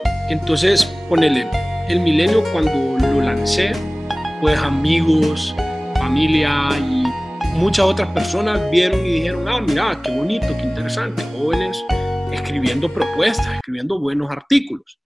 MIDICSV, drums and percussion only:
0, 0, Header, 1, 2, 480
1, 0, Start_track
1, 0, Tempo, 740741
1, 33, Time_signature, 4, 2, 24, 8
1, 8817, End_track
2, 0, Start_track
2, 0, Title_t, "Drums"
2, 33, Note_on_c, 9, 51, 65
2, 34, Note_on_c, 9, 36, 91
2, 98, Note_off_c, 9, 36, 0
2, 98, Note_off_c, 9, 51, 0
2, 271, Note_on_c, 9, 51, 48
2, 336, Note_off_c, 9, 51, 0
2, 511, Note_on_c, 9, 51, 74
2, 517, Note_on_c, 9, 38, 83
2, 575, Note_off_c, 9, 51, 0
2, 582, Note_off_c, 9, 38, 0
2, 748, Note_on_c, 9, 51, 48
2, 813, Note_off_c, 9, 51, 0
2, 987, Note_on_c, 9, 51, 71
2, 988, Note_on_c, 9, 36, 65
2, 1052, Note_off_c, 9, 51, 0
2, 1053, Note_off_c, 9, 36, 0
2, 1226, Note_on_c, 9, 51, 52
2, 1291, Note_off_c, 9, 51, 0
2, 1465, Note_on_c, 9, 51, 70
2, 1472, Note_on_c, 9, 38, 79
2, 1530, Note_off_c, 9, 51, 0
2, 1537, Note_off_c, 9, 38, 0
2, 1700, Note_on_c, 9, 51, 55
2, 1702, Note_on_c, 9, 36, 66
2, 1765, Note_off_c, 9, 51, 0
2, 1767, Note_off_c, 9, 36, 0
2, 1941, Note_on_c, 9, 36, 89
2, 1942, Note_on_c, 9, 51, 71
2, 2006, Note_off_c, 9, 36, 0
2, 2006, Note_off_c, 9, 51, 0
2, 2179, Note_on_c, 9, 51, 56
2, 2244, Note_off_c, 9, 51, 0
2, 2416, Note_on_c, 9, 51, 69
2, 2422, Note_on_c, 9, 38, 83
2, 2481, Note_off_c, 9, 51, 0
2, 2487, Note_off_c, 9, 38, 0
2, 2659, Note_on_c, 9, 51, 46
2, 2723, Note_off_c, 9, 51, 0
2, 2898, Note_on_c, 9, 36, 75
2, 2900, Note_on_c, 9, 51, 72
2, 2963, Note_off_c, 9, 36, 0
2, 2965, Note_off_c, 9, 51, 0
2, 3141, Note_on_c, 9, 51, 51
2, 3206, Note_off_c, 9, 51, 0
2, 3378, Note_on_c, 9, 51, 58
2, 3384, Note_on_c, 9, 38, 88
2, 3443, Note_off_c, 9, 51, 0
2, 3449, Note_off_c, 9, 38, 0
2, 3618, Note_on_c, 9, 36, 64
2, 3622, Note_on_c, 9, 51, 53
2, 3683, Note_off_c, 9, 36, 0
2, 3686, Note_off_c, 9, 51, 0
2, 3859, Note_on_c, 9, 36, 96
2, 3861, Note_on_c, 9, 51, 65
2, 3924, Note_off_c, 9, 36, 0
2, 3926, Note_off_c, 9, 51, 0
2, 4098, Note_on_c, 9, 51, 47
2, 4163, Note_off_c, 9, 51, 0
2, 4338, Note_on_c, 9, 51, 66
2, 4345, Note_on_c, 9, 38, 98
2, 4403, Note_off_c, 9, 51, 0
2, 4410, Note_off_c, 9, 38, 0
2, 4580, Note_on_c, 9, 51, 45
2, 4645, Note_off_c, 9, 51, 0
2, 4819, Note_on_c, 9, 36, 71
2, 4821, Note_on_c, 9, 51, 67
2, 4884, Note_off_c, 9, 36, 0
2, 4886, Note_off_c, 9, 51, 0
2, 5064, Note_on_c, 9, 51, 50
2, 5129, Note_off_c, 9, 51, 0
2, 5304, Note_on_c, 9, 51, 61
2, 5310, Note_on_c, 9, 38, 78
2, 5368, Note_off_c, 9, 51, 0
2, 5375, Note_off_c, 9, 38, 0
2, 5544, Note_on_c, 9, 36, 61
2, 5546, Note_on_c, 9, 51, 47
2, 5609, Note_off_c, 9, 36, 0
2, 5611, Note_off_c, 9, 51, 0
2, 5786, Note_on_c, 9, 36, 90
2, 5787, Note_on_c, 9, 51, 74
2, 5850, Note_off_c, 9, 36, 0
2, 5851, Note_off_c, 9, 51, 0
2, 6029, Note_on_c, 9, 51, 50
2, 6094, Note_off_c, 9, 51, 0
2, 6267, Note_on_c, 9, 51, 71
2, 6274, Note_on_c, 9, 38, 85
2, 6332, Note_off_c, 9, 51, 0
2, 6339, Note_off_c, 9, 38, 0
2, 6511, Note_on_c, 9, 51, 49
2, 6576, Note_off_c, 9, 51, 0
2, 6752, Note_on_c, 9, 36, 70
2, 6753, Note_on_c, 9, 51, 74
2, 6816, Note_off_c, 9, 36, 0
2, 6818, Note_off_c, 9, 51, 0
2, 6995, Note_on_c, 9, 51, 55
2, 7060, Note_off_c, 9, 51, 0
2, 7236, Note_on_c, 9, 51, 67
2, 7243, Note_on_c, 9, 38, 79
2, 7301, Note_off_c, 9, 51, 0
2, 7308, Note_off_c, 9, 38, 0
2, 7474, Note_on_c, 9, 36, 65
2, 7476, Note_on_c, 9, 51, 49
2, 7539, Note_off_c, 9, 36, 0
2, 7541, Note_off_c, 9, 51, 0
2, 7715, Note_on_c, 9, 36, 89
2, 7718, Note_on_c, 9, 51, 59
2, 7780, Note_off_c, 9, 36, 0
2, 7783, Note_off_c, 9, 51, 0
2, 7960, Note_on_c, 9, 51, 50
2, 8024, Note_off_c, 9, 51, 0
2, 8198, Note_on_c, 9, 51, 62
2, 8204, Note_on_c, 9, 38, 94
2, 8262, Note_off_c, 9, 51, 0
2, 8269, Note_off_c, 9, 38, 0
2, 8435, Note_on_c, 9, 51, 46
2, 8500, Note_off_c, 9, 51, 0
2, 8671, Note_on_c, 9, 51, 61
2, 8672, Note_on_c, 9, 36, 74
2, 8736, Note_off_c, 9, 36, 0
2, 8736, Note_off_c, 9, 51, 0
2, 8817, End_track
0, 0, End_of_file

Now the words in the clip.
Entonces, ponele, el milenio cuando lo lancé, pues amigos, familia y muchas otras personas vieron y dijeron, ah, mira, qué bonito, qué interesante, jóvenes escribiendo propuestas, escribiendo buenos artículos.